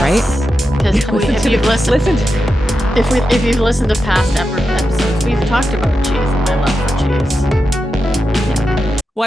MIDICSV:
0, 0, Header, 1, 6, 480
1, 0, Start_track
1, 0, Key_signature, 3, "minor"
1, 0, Tempo, 419580
1, 915, Time_signature, 4, 2, 24, 8
1, 10309, End_track
2, 0, Start_track
2, 0, Title_t, "Analog synth pad"
2, 0, Program_c, 0, 89
2, 0, Note_on_c, 0, 49, 84
2, 0, Note_on_c, 0, 57, 76
2, 0, Note_on_c, 0, 71, 93
2, 4734, Note_off_c, 0, 71, 0
2, 4756, Note_on_c, 0, 66, 94
2, 10309, Note_off_c, 0, 49, 0
2, 10309, Note_off_c, 0, 57, 0
2, 10309, Note_off_c, 0, 66, 0
2, 10309, End_track
3, 0, Start_track
3, 0, Title_t, "Grand piano"
3, 0, Program_c, 1, 0
3, 4756, Note_on_c, 1, 71, 102
3, 4832, Note_off_c, 1, 71, 0
3, 4879, Note_on_c, 1, 61, 67
3, 4953, Note_off_c, 1, 61, 0
3, 4997, Note_on_c, 1, 68, 95
3, 5073, Note_off_c, 1, 68, 0
3, 5116, Note_on_c, 1, 61, 65
3, 5191, Note_off_c, 1, 61, 0
3, 5234, Note_on_c, 1, 61, 68
3, 5312, Note_off_c, 1, 61, 0
3, 5357, Note_on_c, 1, 66, 99
3, 5432, Note_off_c, 1, 66, 0
3, 5474, Note_on_c, 1, 61, 67
3, 5552, Note_off_c, 1, 61, 0
3, 5598, Note_on_c, 1, 61, 68
3, 5672, Note_off_c, 1, 61, 0
3, 5714, Note_on_c, 1, 69, 100
3, 5792, Note_off_c, 1, 69, 0
3, 5837, Note_on_c, 1, 61, 64
3, 5912, Note_off_c, 1, 61, 0
3, 5956, Note_on_c, 1, 61, 63
3, 6033, Note_off_c, 1, 61, 0
3, 6077, Note_on_c, 1, 68, 99
3, 6152, Note_off_c, 1, 68, 0
3, 6196, Note_on_c, 1, 61, 66
3, 6273, Note_off_c, 1, 61, 0
3, 6317, Note_on_c, 1, 61, 64
3, 6392, Note_off_c, 1, 61, 0
3, 6435, Note_on_c, 1, 61, 68
3, 6512, Note_off_c, 1, 61, 0
3, 6675, Note_on_c, 1, 61, 68
3, 6752, Note_off_c, 1, 61, 0
3, 6795, Note_on_c, 1, 61, 64
3, 6871, Note_off_c, 1, 61, 0
3, 6915, Note_on_c, 1, 61, 66
3, 6992, Note_off_c, 1, 61, 0
3, 7037, Note_on_c, 1, 71, 97
3, 7111, Note_off_c, 1, 71, 0
3, 7156, Note_on_c, 1, 61, 69
3, 7232, Note_off_c, 1, 61, 0
3, 7278, Note_on_c, 1, 61, 64
3, 7352, Note_off_c, 1, 61, 0
3, 7397, Note_on_c, 1, 73, 98
3, 7473, Note_off_c, 1, 73, 0
3, 7518, Note_on_c, 1, 61, 68
3, 7592, Note_off_c, 1, 61, 0
3, 7634, Note_on_c, 1, 61, 65
3, 7712, Note_off_c, 1, 61, 0
3, 7756, Note_on_c, 1, 71, 95
3, 7831, Note_off_c, 1, 71, 0
3, 7875, Note_on_c, 1, 61, 64
3, 7952, Note_off_c, 1, 61, 0
3, 7997, Note_on_c, 1, 61, 67
3, 8072, Note_off_c, 1, 61, 0
3, 8116, Note_on_c, 1, 71, 94
3, 8192, Note_off_c, 1, 71, 0
3, 8237, Note_on_c, 1, 61, 64
3, 8312, Note_off_c, 1, 61, 0
3, 8357, Note_on_c, 1, 61, 68
3, 8433, Note_off_c, 1, 61, 0
3, 8478, Note_on_c, 1, 61, 65
3, 8552, Note_off_c, 1, 61, 0
3, 8595, Note_on_c, 1, 69, 105
3, 8672, Note_off_c, 1, 69, 0
3, 8718, Note_on_c, 1, 61, 65
3, 8792, Note_off_c, 1, 61, 0
3, 8836, Note_on_c, 1, 66, 97
3, 8912, Note_off_c, 1, 66, 0
3, 8958, Note_on_c, 1, 61, 64
3, 9032, Note_off_c, 1, 61, 0
3, 9075, Note_on_c, 1, 61, 68
3, 9152, Note_off_c, 1, 61, 0
3, 9197, Note_on_c, 1, 64, 96
3, 9272, Note_off_c, 1, 64, 0
3, 9316, Note_on_c, 1, 61, 68
3, 9392, Note_off_c, 1, 61, 0
3, 9439, Note_on_c, 1, 61, 69
3, 9513, Note_off_c, 1, 61, 0
3, 9557, Note_on_c, 1, 68, 94
3, 9633, Note_off_c, 1, 68, 0
3, 9678, Note_on_c, 1, 61, 66
3, 9752, Note_off_c, 1, 61, 0
3, 9796, Note_on_c, 1, 61, 65
3, 9873, Note_off_c, 1, 61, 0
3, 9918, Note_on_c, 1, 66, 98
3, 9992, Note_off_c, 1, 66, 0
3, 10036, Note_on_c, 1, 61, 67
3, 10113, Note_off_c, 1, 61, 0
3, 10158, Note_on_c, 1, 61, 66
3, 10232, Note_off_c, 1, 61, 0
3, 10309, End_track
4, 0, Start_track
4, 0, Title_t, "Wobble bass"
4, 0, Program_c, 2, 39
4, 317, Note_on_c, 2, 37, 101
4, 896, Note_off_c, 2, 37, 0
4, 916, Note_on_c, 2, 30, 98
4, 1137, Note_off_c, 2, 30, 0
4, 1636, Note_on_c, 2, 33, 98
4, 2337, Note_off_c, 2, 33, 0
4, 3797, Note_on_c, 2, 30, 97
4, 4737, Note_off_c, 2, 30, 0
4, 4756, Note_on_c, 2, 30, 96
4, 4977, Note_off_c, 2, 30, 0
4, 5476, Note_on_c, 2, 33, 99
4, 6177, Note_off_c, 2, 33, 0
4, 7998, Note_on_c, 2, 37, 101
4, 8577, Note_off_c, 2, 37, 0
4, 8596, Note_on_c, 2, 30, 98
4, 8817, Note_off_c, 2, 30, 0
4, 9315, Note_on_c, 2, 33, 102
4, 10017, Note_off_c, 2, 33, 0
4, 10309, End_track
5, 0, Start_track
5, 0, Title_t, "Detuned saw bass"
5, 0, Program_c, 3, 39
5, 0, Note_on_c, 3, 30, 97
5, 298, Note_off_c, 3, 30, 0
5, 1395, Note_on_c, 3, 30, 101
5, 1616, Note_off_c, 3, 30, 0
5, 2355, Note_on_c, 3, 32, 105
5, 2816, Note_off_c, 3, 32, 0
5, 2835, Note_on_c, 3, 30, 102
5, 3776, Note_off_c, 3, 30, 0
5, 5236, Note_on_c, 3, 30, 100
5, 5457, Note_off_c, 3, 30, 0
5, 6196, Note_on_c, 3, 32, 101
5, 6656, Note_off_c, 3, 32, 0
5, 6676, Note_on_c, 3, 30, 105
5, 7617, Note_off_c, 3, 30, 0
5, 7635, Note_on_c, 3, 30, 98
5, 7978, Note_off_c, 3, 30, 0
5, 9076, Note_on_c, 3, 30, 100
5, 9297, Note_off_c, 3, 30, 0
5, 10035, Note_on_c, 3, 32, 102
5, 10309, Note_off_c, 3, 32, 0
5, 10309, End_track
6, 0, Start_track
6, 0, Title_t, "Drums"
6, 195, Note_on_c, 9, 42, 78
6, 309, Note_off_c, 9, 42, 0
6, 557, Note_on_c, 9, 36, 61
6, 672, Note_off_c, 9, 36, 0
6, 675, Note_on_c, 9, 46, 97
6, 790, Note_off_c, 9, 46, 0
6, 915, Note_on_c, 9, 36, 112
6, 1030, Note_off_c, 9, 36, 0
6, 1155, Note_on_c, 9, 42, 79
6, 1270, Note_off_c, 9, 42, 0
6, 1636, Note_on_c, 9, 42, 82
6, 1750, Note_off_c, 9, 42, 0
6, 1875, Note_on_c, 9, 38, 122
6, 1990, Note_off_c, 9, 38, 0
6, 2115, Note_on_c, 9, 42, 78
6, 2230, Note_off_c, 9, 42, 0
6, 2596, Note_on_c, 9, 46, 98
6, 2710, Note_off_c, 9, 46, 0
6, 2836, Note_on_c, 9, 36, 113
6, 2950, Note_off_c, 9, 36, 0
6, 3075, Note_on_c, 9, 42, 85
6, 3076, Note_on_c, 9, 36, 63
6, 3190, Note_off_c, 9, 36, 0
6, 3190, Note_off_c, 9, 42, 0
6, 3198, Note_on_c, 9, 42, 39
6, 3312, Note_off_c, 9, 42, 0
6, 3555, Note_on_c, 9, 46, 67
6, 3670, Note_off_c, 9, 46, 0
6, 3795, Note_on_c, 9, 38, 117
6, 3910, Note_off_c, 9, 38, 0
6, 4035, Note_on_c, 9, 42, 81
6, 4150, Note_off_c, 9, 42, 0
6, 4398, Note_on_c, 9, 36, 63
6, 4512, Note_off_c, 9, 36, 0
6, 4516, Note_on_c, 9, 46, 99
6, 4630, Note_off_c, 9, 46, 0
6, 4756, Note_on_c, 9, 36, 115
6, 4756, Note_on_c, 9, 49, 77
6, 4870, Note_off_c, 9, 36, 0
6, 4870, Note_off_c, 9, 49, 0
6, 4996, Note_on_c, 9, 42, 88
6, 5110, Note_off_c, 9, 42, 0
6, 5475, Note_on_c, 9, 42, 88
6, 5590, Note_off_c, 9, 42, 0
6, 5715, Note_on_c, 9, 38, 121
6, 5830, Note_off_c, 9, 38, 0
6, 5956, Note_on_c, 9, 42, 82
6, 6070, Note_off_c, 9, 42, 0
6, 6436, Note_on_c, 9, 46, 99
6, 6550, Note_off_c, 9, 46, 0
6, 6676, Note_on_c, 9, 36, 124
6, 6790, Note_off_c, 9, 36, 0
6, 6916, Note_on_c, 9, 42, 88
6, 7030, Note_off_c, 9, 42, 0
6, 7395, Note_on_c, 9, 42, 86
6, 7510, Note_off_c, 9, 42, 0
6, 7635, Note_on_c, 9, 38, 127
6, 7750, Note_off_c, 9, 38, 0
6, 7875, Note_on_c, 9, 42, 85
6, 7990, Note_off_c, 9, 42, 0
6, 8237, Note_on_c, 9, 36, 66
6, 8352, Note_off_c, 9, 36, 0
6, 8355, Note_on_c, 9, 46, 97
6, 8470, Note_off_c, 9, 46, 0
6, 8595, Note_on_c, 9, 36, 127
6, 8710, Note_off_c, 9, 36, 0
6, 8835, Note_on_c, 9, 42, 88
6, 8950, Note_off_c, 9, 42, 0
6, 9315, Note_on_c, 9, 42, 85
6, 9429, Note_off_c, 9, 42, 0
6, 9554, Note_on_c, 9, 38, 127
6, 9669, Note_off_c, 9, 38, 0
6, 9794, Note_on_c, 9, 42, 81
6, 9909, Note_off_c, 9, 42, 0
6, 10309, End_track
0, 0, End_of_file